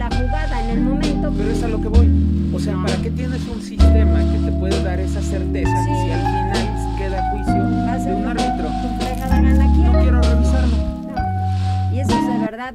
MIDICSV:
0, 0, Header, 1, 5, 480
1, 0, Start_track
1, 0, Tempo, 917431
1, 60, Time_signature, 4, 2, 24, 8
1, 3420, Tempo, 927357
1, 6490, End_track
2, 0, Start_track
2, 0, Title_t, "Tine electric piano"
2, 0, Program_c, 0, 4
2, 0, Control_c, 0, 64, 127
2, 0, Note_on_c, 0, 53, 42
2, 0, Note_on_c, 0, 56, 34
2, 0, Note_on_c, 0, 58, 32
2, 0, Note_on_c, 0, 60, 40
2, 0, Note_on_c, 0, 61, 40
2, 0, Note_on_c, 0, 63, 46
2, 0, Note_on_c, 0, 80, 67
2, 55, Note_off_c, 0, 53, 0
2, 57, Note_off_c, 0, 56, 0
2, 60, Note_on_c, 0, 79, 75
2, 61, Note_off_c, 0, 58, 0
2, 63, Note_off_c, 0, 60, 0
2, 64, Note_off_c, 0, 61, 0
2, 67, Note_off_c, 0, 63, 0
2, 67, Control_c, 0, 64, 0
2, 72, Note_off_c, 0, 80, 0
2, 163, Control_c, 0, 64, 127
2, 371, Note_on_c, 0, 52, 46
2, 380, Note_on_c, 0, 55, 40
2, 390, Note_on_c, 0, 59, 43
2, 401, Note_on_c, 0, 62, 50
2, 519, Note_off_c, 0, 79, 0
2, 544, Note_on_c, 0, 67, 40
2, 782, Note_on_c, 0, 64, 39
2, 923, Note_off_c, 0, 67, 0
2, 1005, Note_off_c, 0, 55, 0
2, 1012, Note_on_c, 0, 55, 42
2, 1013, Note_off_c, 0, 52, 0
2, 1021, Note_on_c, 0, 57, 35
2, 1023, Note_off_c, 0, 59, 0
2, 1027, Control_c, 0, 64, 0
2, 1028, Note_off_c, 0, 62, 0
2, 1028, Note_on_c, 0, 58, 36
2, 1038, Note_on_c, 0, 61, 42
2, 1113, Control_c, 0, 64, 127
2, 1120, Note_off_c, 0, 64, 0
2, 1975, Note_off_c, 0, 55, 0
2, 1975, Note_off_c, 0, 57, 0
2, 1976, Note_on_c, 0, 54, 43
2, 1982, Note_on_c, 0, 57, 41
2, 1983, Note_off_c, 0, 58, 0
2, 1984, Note_off_c, 0, 61, 0
2, 1985, Control_c, 0, 64, 0
2, 1990, Note_on_c, 0, 76, 80
2, 1991, Note_on_c, 0, 61, 39
2, 1999, Note_on_c, 0, 64, 51
2, 2066, Control_c, 0, 64, 127
2, 2767, Note_off_c, 0, 76, 0
2, 2776, Note_off_c, 0, 61, 0
2, 2783, Note_on_c, 0, 61, 36
2, 2800, Note_on_c, 0, 66, 40
2, 2958, Note_on_c, 0, 81, 84
2, 3205, Note_off_c, 0, 81, 0
2, 3212, Note_on_c, 0, 79, 62
2, 3262, Note_off_c, 0, 79, 0
2, 3272, Note_on_c, 0, 80, 76
2, 3726, Note_off_c, 0, 80, 0
2, 3753, Note_on_c, 0, 78, 70
2, 3895, Note_off_c, 0, 54, 0
2, 3898, Note_off_c, 0, 57, 0
2, 3899, Note_off_c, 0, 61, 0
2, 3901, Note_on_c, 0, 54, 50
2, 3902, Note_on_c, 0, 58, 46
2, 3904, Control_c, 0, 64, 0
2, 3906, Note_off_c, 0, 64, 0
2, 3906, Note_off_c, 0, 78, 0
2, 3906, Note_on_c, 0, 63, 50
2, 3907, Note_on_c, 0, 59, 47
2, 3908, Note_off_c, 0, 66, 0
2, 3908, Note_on_c, 0, 77, 76
2, 4002, Control_c, 0, 64, 127
2, 4371, Note_on_c, 0, 78, 73
2, 4393, Note_off_c, 0, 77, 0
2, 4825, Note_on_c, 0, 53, 44
2, 4844, Note_on_c, 0, 56, 39
2, 4854, Note_off_c, 0, 54, 0
2, 4854, Note_off_c, 0, 58, 0
2, 4856, Note_off_c, 0, 63, 0
2, 4857, Note_off_c, 0, 59, 0
2, 4857, Note_on_c, 0, 80, 69
2, 4859, Control_c, 0, 64, 0
2, 4863, Note_on_c, 0, 59, 42
2, 4865, Note_off_c, 0, 78, 0
2, 4882, Note_on_c, 0, 63, 52
2, 4962, Control_c, 0, 64, 127
2, 5180, Note_on_c, 0, 75, 57
2, 5189, Note_off_c, 0, 80, 0
2, 5641, Note_off_c, 0, 75, 0
2, 5804, Note_off_c, 0, 53, 0
2, 5813, Note_off_c, 0, 56, 0
2, 5816, Note_on_c, 0, 78, 69
2, 5823, Note_off_c, 0, 59, 0
2, 5823, Control_c, 0, 64, 0
2, 5832, Note_off_c, 0, 63, 0
2, 5914, Control_c, 0, 64, 127
2, 6276, Note_on_c, 0, 56, 49
2, 6297, Note_on_c, 0, 58, 45
2, 6309, Note_on_c, 0, 82, 75
2, 6313, Note_off_c, 0, 78, 0
2, 6318, Note_on_c, 0, 61, 43
2, 6334, Note_on_c, 0, 63, 52
2, 6490, Note_off_c, 0, 56, 0
2, 6490, Note_off_c, 0, 58, 0
2, 6490, Note_off_c, 0, 61, 0
2, 6490, Note_off_c, 0, 63, 0
2, 6490, Note_off_c, 0, 82, 0
2, 6490, End_track
3, 0, Start_track
3, 0, Title_t, "Upright bass"
3, 0, Program_c, 1, 32
3, 63, Note_on_c, 1, 28, 63
3, 1000, Note_off_c, 1, 28, 0
3, 1019, Note_on_c, 1, 39, 74
3, 1803, Note_off_c, 1, 39, 0
3, 1985, Note_on_c, 1, 38, 72
3, 2920, Note_off_c, 1, 38, 0
3, 2946, Note_on_c, 1, 33, 72
3, 3880, Note_off_c, 1, 33, 0
3, 3903, Note_on_c, 1, 32, 64
3, 4834, Note_off_c, 1, 32, 0
3, 4855, Note_on_c, 1, 37, 74
3, 5641, Note_off_c, 1, 37, 0
3, 5824, Note_on_c, 1, 42, 63
3, 6281, Note_off_c, 1, 42, 0
3, 6303, Note_on_c, 1, 49, 59
3, 6490, Note_off_c, 1, 49, 0
3, 6490, End_track
4, 0, Start_track
4, 0, Title_t, "Muted upright bass strokes"
4, 1836, Note_on_c, 9, 29, 33
4, 1888, Note_off_c, 9, 29, 0
4, 5661, Note_on_c, 9, 29, 33
4, 5712, Note_off_c, 9, 29, 0
4, 6490, End_track
5, 0, Start_track
5, 0, Title_t, "Drums"
5, 56, Note_on_c, 9, 25, 32
5, 56, Note_on_c, 9, 38, 27
5, 108, Note_off_c, 9, 38, 0
5, 537, Note_off_c, 9, 25, 0
5, 537, Note_on_c, 9, 25, 33
5, 537, Note_on_c, 9, 38, 40
5, 537, Note_on_c, 9, 44, 56
5, 589, Note_off_c, 9, 38, 0
5, 589, Note_off_c, 9, 44, 0
5, 1014, Note_off_c, 9, 25, 0
5, 1014, Note_on_c, 9, 25, 29
5, 1014, Note_on_c, 9, 38, 24
5, 1066, Note_off_c, 9, 38, 0
5, 1502, Note_off_c, 9, 25, 0
5, 1502, Note_on_c, 9, 25, 31
5, 1502, Note_on_c, 9, 38, 36
5, 1502, Note_on_c, 9, 44, 45
5, 1554, Note_off_c, 9, 38, 0
5, 1554, Note_off_c, 9, 44, 0
5, 1984, Note_off_c, 9, 25, 0
5, 1984, Note_on_c, 9, 25, 32
5, 1984, Note_on_c, 9, 38, 26
5, 2037, Note_off_c, 9, 38, 0
5, 2463, Note_off_c, 9, 25, 0
5, 2463, Note_on_c, 9, 25, 30
5, 2463, Note_on_c, 9, 38, 40
5, 2463, Note_on_c, 9, 44, 53
5, 2515, Note_off_c, 9, 38, 0
5, 2515, Note_off_c, 9, 44, 0
5, 2944, Note_off_c, 9, 25, 0
5, 2944, Note_on_c, 9, 25, 34
5, 3421, Note_off_c, 9, 25, 0
5, 3421, Note_on_c, 9, 25, 34
5, 3421, Note_on_c, 9, 38, 39
5, 3421, Note_on_c, 9, 44, 50
5, 3472, Note_off_c, 9, 38, 0
5, 3472, Note_off_c, 9, 44, 0
5, 3896, Note_off_c, 9, 25, 0
5, 3896, Note_on_c, 9, 25, 34
5, 4373, Note_off_c, 9, 25, 0
5, 4373, Note_on_c, 9, 25, 32
5, 4373, Note_on_c, 9, 38, 40
5, 4373, Note_on_c, 9, 44, 49
5, 4425, Note_off_c, 9, 38, 0
5, 4425, Note_off_c, 9, 44, 0
5, 4694, Note_on_c, 9, 38, 21
5, 4745, Note_off_c, 9, 38, 0
5, 4848, Note_off_c, 9, 25, 0
5, 4848, Note_on_c, 9, 25, 29
5, 5328, Note_off_c, 9, 25, 0
5, 5328, Note_on_c, 9, 25, 34
5, 5328, Note_on_c, 9, 38, 41
5, 5328, Note_on_c, 9, 44, 42
5, 5380, Note_off_c, 9, 38, 0
5, 5380, Note_off_c, 9, 44, 0
5, 5810, Note_off_c, 9, 25, 0
5, 5810, Note_on_c, 9, 25, 31
5, 6293, Note_off_c, 9, 25, 0
5, 6293, Note_on_c, 9, 25, 32
5, 6293, Note_on_c, 9, 38, 41
5, 6293, Note_on_c, 9, 44, 55
5, 6345, Note_off_c, 9, 38, 0
5, 6345, Note_off_c, 9, 44, 0
5, 6490, Note_off_c, 9, 25, 0
5, 6490, End_track
0, 0, End_of_file